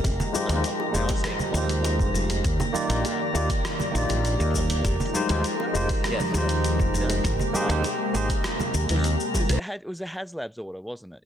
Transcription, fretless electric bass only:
X:1
M:4/4
L:1/16
Q:1/4=100
K:Fdor
V:1 name="Fretless electric bass" clef=bass
F,,, z2 E,, z2 F,,, z3 E,,3 F,,, F,,,2 | E,, z2 B,,, z2 E,, z3 B,,, B,,,2 E,,3 | F,,, z2 E,, z2 F,,, z3 E,,3 F,,, F,,,2 | A,,, z2 E,, z2 A,,, z3 E,, E,,2 z2 C,, |]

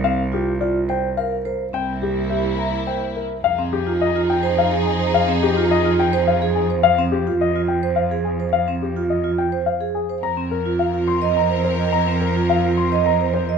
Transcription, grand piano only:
X:1
M:3/4
L:1/16
Q:1/4=106
K:Gphr
V:1 name="Grand piano"
f z G z d z g z f z B z | g z G z =e z b z g z B z | [K:Fm] f z G z e z g z f z A z | f z G z e z g z f z A z |
f z G z e z g z f z A z | f z G z e z g z f z A z | b z B z f z c' z b z c z | b z B z f z c' z b z c z |]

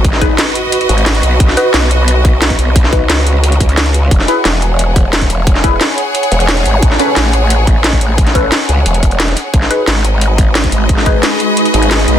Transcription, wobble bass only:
X:1
M:4/4
L:1/8
Q:1/4=177
K:G#phr
V:1 name="Wobble bass" clef=bass
G,,,2 z3 G,,,2 B,,, | B,,, z B,,,4- B,,, B,,,- | B,,,2 C,,3 C,,3 | E,,, z E,,,4- E,,, E,,,- |
E,,,2 z3 E,,,2 G,,, | A,,, z A,,,4- A,,, A,,,- | A,,,2 z C,, E,,,3 z | G,,, z G,,,4- G,,, G,,,- |
G,,,2 z3 G,,,2 B,,, |]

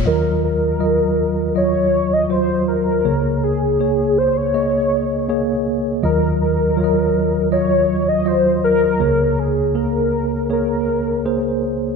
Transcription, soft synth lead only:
X:1
M:4/4
L:1/16
Q:1/4=80
K:Ebdor
V:1 name="Soft synth lead"
B2 B6 d3 e c2 B2- | B2 A4 c d6- d z2 | B2 B6 d3 e c2 B2- | B2 A2 B4 B6 z2 |]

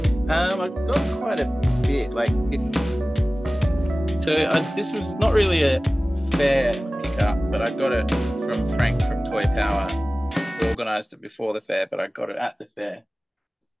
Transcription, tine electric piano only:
X:1
M:4/4
L:1/16
Q:"Swing 16ths" 1/4=67
K:Bm
V:1 name="Tine electric piano"
B c2 d e f4 z3 B d2 ^d | d e2 g a4 z4 (3c2 d2 c2 | (3e2 d2 c2 (3B2 d2 e2 (3f2 g2 b2- b3 z |]
V:2 name="Tine electric piano"
[A,B,D]8- [A,B,D]2 [D,A,C]2 z4 | [E,F,C]12 [E,^A,D]2 z2 | [A,CD]6 [D,A,C]2 z8 |]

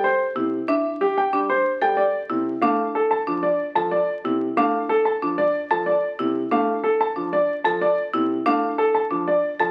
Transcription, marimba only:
X:1
M:6/4
L:1/8
Q:1/4=185
K:F
V:1 name="Marimba"
z2 E z D z3 D z2 A | z2 E z D z3 D z2 A | z2 E z D z3 D z2 A | z2 E z D z3 D z2 A |
z2 E z D z3 D z2 A |]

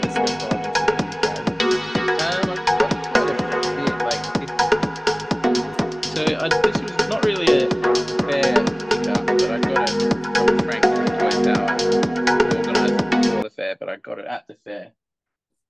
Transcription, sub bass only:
X:1
M:4/4
L:1/16
Q:"Swing 16ths" 1/4=125
K:G#m
V:1 name="Sub bass" clef=bass
z2 G,,, z3 G,,, G,,, z2 G,,, z3 G,,, z | z2 G,,, z3 G,,, G,,, z2 G,,, z3 G,,, z | z2 G,,, z3 G,,, G,,, z2 G,,, z3 G,,, z | z2 G,,, z3 G,,, G,,, z2 G,,, z3 G,,, z |
z2 G,,, z3 G,,, G,,, z2 G,,, z3 G,,, z | z2 G,,, z3 G,,, G,,, z2 G,,, z3 G,,, z | z2 G,,, z3 G,,, G,,, z2 G,,, z3 G,,, z |]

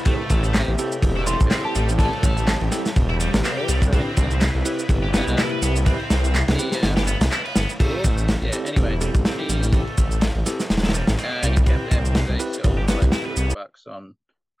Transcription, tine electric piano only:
X:1
M:4/4
L:1/8
Q:"Swing 16ths" 1/4=124
K:Am
V:1 name="Tine electric piano"
[CEGA] z2 [CEGA] [CEGA] [CEGA]3 | [CEGA] z2 [CEGA] z4 | [CEGB] z2 [CEGB] [CEGB] [CEGB]3 | [CEGB] z2 [CEGB] z4 |
[CEGA] z2 [CEGA] [CEGA] [CEGA]3 | [CEGA] z2 [CEGA] z4 | [CEGB] z2 [CEGB] [CEGB] [CEGB]3 |]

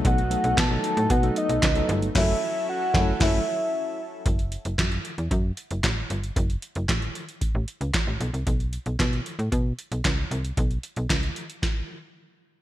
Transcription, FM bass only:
X:1
M:4/4
L:1/16
Q:1/4=114
K:F#dor
V:1 name="FM bass" clef=bass
B,,,3 B,,, B,,2 z A,, B,,2 z B,,, C,,2 =G,,,2 | F,,,2 z4 F,,,2 F,,,2 z6 | F,,,3 F,,, F,,2 z E,, F,,2 z F,,, A,,,2 =G,,,2 | F,,,2 z F,,, A,,,2 z3 A,,, z C,, z A,,, B,,, ^B,,, |
B,,,3 B,,, B,,2 z A,, B,,2 z B,,, C,,2 ^B,,,2 | B,,,2 z B,,, C,,2 z8 z2 |]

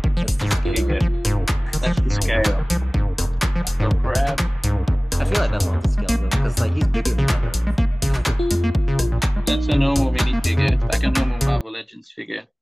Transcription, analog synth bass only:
X:1
M:4/4
L:1/8
Q:"Swing 16ths" 1/4=124
K:Fm
V:1 name="Analog synth bass" clef=bass
z F,,, z C,, z F,,, z F,,, | z F,,, z C,, z F,,, z F,,, | z F,,, z C,, z F,,, z F,, | z B,,, z F,, z B,,, z B,,, |
z B,,, z F,, z B,,, z B,,, | z B,,, z F,, z B,,, z B,,, |]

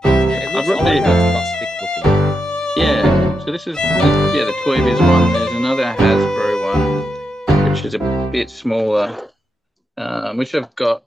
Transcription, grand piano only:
X:1
M:4/4
L:1/16
Q:1/4=121
K:C
V:1 name="Grand piano" clef=bass
[C,,C,E,G,CG]2 z4 [G,,,G,,E,G,CG]2 [F,,F,A,CA]2 z6 | [G,,,G,,D,G,B,G]2 z4 [D,,D,G,B,G]2 [^F,,D,^F,A,C^F]2 z4 z/2 E,,/2 =F,,/2 ^F,,/2 | [G,,,G,,D,G,B,G]2 z4 [D,,D,G,B,G]2 [F,,D,F,A,F]2 z6 | [G,,,G,,D,G,B,G]2 z4 [D,,D,G,B,G]2 z4 [G,,,G,,D,G,B,F]2 z2 |
[C,,G,CE]2 z12 z2 |]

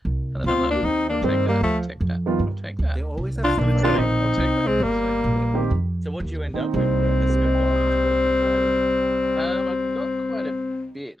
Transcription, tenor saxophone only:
X:1
M:4/4
L:1/8
Q:"Swing" 1/4=139
K:Cm
V:1 name="Tenor saxophone"
z2 F D E D C B, | =A, z6 z | z F D F E3 C | B,4 z4 |
C8- | C8 |]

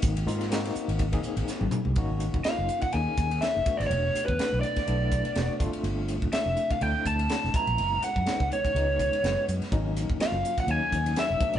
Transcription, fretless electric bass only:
X:1
M:4/4
L:1/16
Q:"Swing 16ths" 1/4=124
K:Gblyd
V:1 name="Fretless electric bass" clef=bass
A,,,2 A,,4 z A,,,3 z A,,, z A,,, z C,, | A,,,3 G,,, z G,,, z2 E,, z E,,2 z G,,, z A,,, | =E,,,2 z =E,, z =B,,, z2 B,,,3 z E,,, z =G,,, z | =G,,,3 F,,, z F,,, z2 =D,, z D,,2 z F,,, z B,,, |
G,,,2 z G,, z D,, z2 D,,3 z G,,, z G,, z | A,,,3 G,,, z G,,, z2 E,, z E,,2 z F,,, z A,,, |]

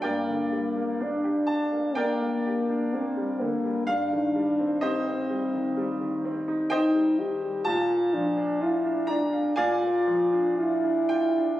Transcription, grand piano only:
X:1
M:4/4
L:1/16
Q:1/4=63
K:Gm
V:1 name="Grand piano"
[Bdg]6 a2 [Bdg]8 | f4 [Gce]8 [ceg]4 | [K:Bblyd] a6 b2 [df^g]6 =g2 |]
V:2 name="Grand piano"
G,, D, G, B, D G D B, D B, G D B, G, D, G, | G,, E, G, C E C G, E, G, E, C E C G, E, G, | [K:Bblyd] B,, B, F, D F D d f B,, B, F, D F D F D |]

